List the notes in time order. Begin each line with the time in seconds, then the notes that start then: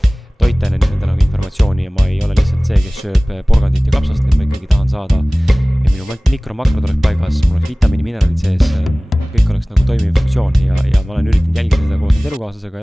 0.04 kick, closed hi-hat
0.42 E1, kick, cross-stick, closed hi-hat
0.65 closed hi-hat
0.81 F#1, kick, cross-stick, closed hi-hat
1.04 E1
1.20 F#1, kick, closed hi-hat
1.43 closed hi-hat
1.59 E1, kick, closed hi-hat
1.98 F#1, kick, closed hi-hat
2.21 G1, closed hi-hat
2.37 E1, kick, cross-stick, closed hi-hat
2.76 kick, open hi-hat
2.99 closed hi-hat
3.15 kick, closed hi-hat
3.54 C2, kick, closed hi-hat
3.76 closed hi-hat
3.92 D2, kick, cross-stick, closed hi-hat
4.16 C2
4.32 D2, kick, closed hi-hat
4.54 closed hi-hat
4.71 C2, kick, closed hi-hat
5.10 D2, kick, closed hi-hat
5.32 E2, closed hi-hat
5.48 C2, kick, cross-stick, closed hi-hat
5.87 kick, open hi-hat
6.10 closed hi-hat
6.26 kick, closed hi-hat
6.65 D2, kick, cross-stick, closed hi-hat
6.87 closed hi-hat
7.04 E2, kick, cross-stick, closed hi-hat
7.27 D2
7.43 E2, kick, closed hi-hat
7.65 closed hi-hat
7.82 D2, kick, closed hi-hat
8.21 E2, kick, closed hi-hat
8.43 F#2, closed hi-hat
8.60 D2, kick, snare
8.86 mid tom
9.12 floor tom
9.38 A1, kick, closed hi-hat
9.77 C2, kick, closed hi-hat
9.99 E2, closed hi-hat
10.16 C2, kick, cross-stick, closed hi-hat
10.55 C2, kick, closed hi-hat
10.77 closed hi-hat
10.94 kick, closed hi-hat
11.16 D2
11.33 E2, kick, closed hi-hat
11.56 closed hi-hat
11.71 D2, kick, cross-stick, closed hi-hat
12.10 kick, open hi-hat
12.34 closed hi-hat